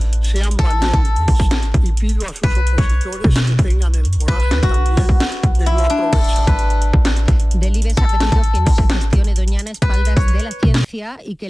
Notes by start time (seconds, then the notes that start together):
Already playing: A1 D4 E4 A4 B4
0.01 closed hi-hat
0.13 closed hi-hat
0.24 closed hi-hat
0.36 closed hi-hat
0.43 closed hi-hat
0.51 closed hi-hat
0.59 A1 A4, kick, closed hi-hat
0.70 closed hi-hat
0.82 snare, clap, closed hi-hat
0.93 A1 A4, kick, closed hi-hat
1.05 closed hi-hat
1.16 E2, closed hi-hat
1.28 A1, kick, open hi-hat
1.40 kick
1.51 snare, clap, closed hi-hat
1.63 G#1, closed hi-hat
1.74 A1, kick, closed hi-hat
1.86 closed hi-hat
1.97 closed hi-hat
2.09 closed hi-hat
2.20 closed hi-hat
2.28 closed hi-hat
2.36 closed hi-hat
2.43 B1 B4, kick, closed hi-hat
2.55 closed hi-hat
2.67 closed hi-hat
2.78 B1 C#5, kick, closed hi-hat
2.90 closed hi-hat
3.01 closed hi-hat
3.13 closed hi-hat
3.24 B2, kick
3.36 snare, clap, closed hi-hat
3.47 closed hi-hat
3.59 B1, kick, closed hi-hat
3.70 closed hi-hat
3.82 closed hi-hat
3.94 closed hi-hat
4.05 F#2, closed hi-hat
4.13 B1, closed hi-hat
4.20 closed hi-hat
4.28 B1 B4, kick, closed hi-hat
4.40 closed hi-hat
4.51 D2, snare, clap, closed hi-hat
4.63 B1 F#4, kick, closed hi-hat
4.74 closed hi-hat
4.86 closed hi-hat
4.97 B1, kick, open hi-hat
5.09 kick
5.20 snare, clap, closed hi-hat
5.32 closed hi-hat
5.43 B1, kick, closed hi-hat
5.55 closed hi-hat
5.66 E4, closed hi-hat
5.78 closed hi-hat
5.90 D4, closed hi-hat
6.13 A1 A4, kick, closed hi-hat, crash
6.24 closed hi-hat
6.36 closed hi-hat
6.47 G#1 B4, kick, closed hi-hat
6.59 closed hi-hat
6.70 closed hi-hat
6.82 closed hi-hat
6.93 A1, kick
7.05 snare, clap, closed hi-hat
7.17 closed hi-hat
7.28 A1, kick, closed hi-hat
7.40 closed hi-hat
7.51 closed hi-hat
7.63 closed hi-hat
7.74 closed hi-hat
7.82 closed hi-hat
7.90 closed hi-hat
7.97 A1 A4, kick, closed hi-hat
8.09 closed hi-hat
8.20 snare, clap, closed hi-hat
8.32 A1 A4, kick, closed hi-hat
8.44 closed hi-hat
8.55 E2, closed hi-hat
8.66 A1, kick, open hi-hat
8.78 kick
8.90 snare, clap, closed hi-hat
9.01 G#1, closed hi-hat
9.13 A1, kick, closed hi-hat
9.24 closed hi-hat
9.36 closed hi-hat
9.48 closed hi-hat
9.59 closed hi-hat
9.67 closed hi-hat
9.74 closed hi-hat
9.82 B1 B4, kick, closed hi-hat
9.94 closed hi-hat
10.05 closed hi-hat
10.16 B1 C#5, kick, closed hi-hat
10.28 closed hi-hat
10.39 closed hi-hat
10.51 closed hi-hat
10.63 B2, kick
10.74 snare, clap, closed hi-hat